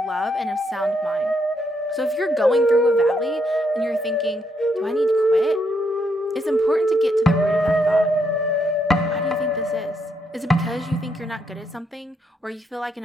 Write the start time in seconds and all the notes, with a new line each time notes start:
Already playing: G5
0.75 D#5
1.56 D5
2.37 A#4
3.09 G5
3.17 D#5
3.89 D#5
3.97 D5
4.58 A#4
4.73 G4
4.96 A4
5.54 F#4
5.67 G4
6.41 A4
7.26 D5, taiko rim, taiko high
7.42 D#5
7.68 taiko high
8.08 D#5
8.19 D5
8.90 D5, taiko rim, taiko high
9.31 taiko rim
10.50 taiko rim, taiko high
10.92 taiko high